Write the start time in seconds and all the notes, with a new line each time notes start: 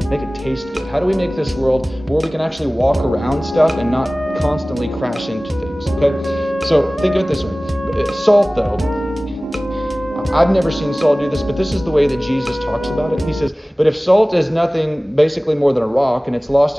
Already playing: G#1 G#3 B3 C#4 F#4
0.01 G#4, kick, closed hi-hat
0.39 A#4, closed hi-hat
0.62 A#1
0.75 A#1 B4, cross-stick, closed hi-hat
1.10 G#1 G#3 B3 C#4, closed hi-hat
1.15 F#4
1.47 G#1, kick, closed hi-hat
1.84 A#1, kick, closed hi-hat
2.08 kick
2.20 cross-stick, closed hi-hat
2.57 D2, closed hi-hat
2.80 kick
2.92 D#2 F#3 G#3 C#4, kick, closed hi-hat
2.97 F4
3.31 G#4, closed hi-hat
3.52 C#2 F#3 G#3 C#4
3.57 F4
3.68 C#2, cross-stick, closed hi-hat
4.05 C#2 D#5, closed hi-hat
4.26 F#3 G#3 C#4
4.30 D#4
4.40 D#2, kick, closed hi-hat
4.75 C#2 F#3 G#3 C#4, closed hi-hat
4.80 D#4
4.86 F4
5.10 D#5, closed hi-hat
5.14 C#5, cross-stick
5.50 D2 B4, kick, closed hi-hat
5.86 D#2 F#3 G#3 C#4 C#5, kick, closed hi-hat
5.91 G4
5.97 G#4
6.24 C#5, closed hi-hat
6.48 C#2
6.61 C#2, cross-stick, closed hi-hat
6.96 C#2 F3 G#3 C#4 D#5, closed hi-hat
7.00 F#3 F4
7.21 C#5
7.33 D#2 C#5, kick, closed hi-hat
7.69 C#2, kick, closed hi-hat
7.93 kick
8.06 cross-stick, closed hi-hat
8.43 A1 F#4, closed hi-hat
8.65 kick
8.78 A#1 G#3 C4 C#4 A#4, kick, closed hi-hat
8.83 D#4
9.16 closed hi-hat
9.38 G#1 G#3 C4 C#4
9.43 F4
9.52 G#1 C5, cross-stick, closed hi-hat
9.90 G#1, closed hi-hat
10.11 G#3 C4 C#4
10.16 D#4
10.25 A#1 C5, kick, closed hi-hat
10.59 G#3 A#3 C5, closed hi-hat
10.64 G#1 C#4 D#4 C#5
10.98 cross-stick, closed hi-hat
11.34 G#1 G#3 B3 C#4, kick, closed hi-hat
11.39 F#4
11.68 C#5, kick
11.72 B4, closed hi-hat
12.09 closed hi-hat
12.33 A#1
12.45 A#1, cross-stick, closed hi-hat
12.80 G#1 G#3 B3 C#4, closed hi-hat
12.85 F#4
13.17 A#1 F#3 G#3 D4 A#4, kick, closed hi-hat
13.22 F4
13.43 C2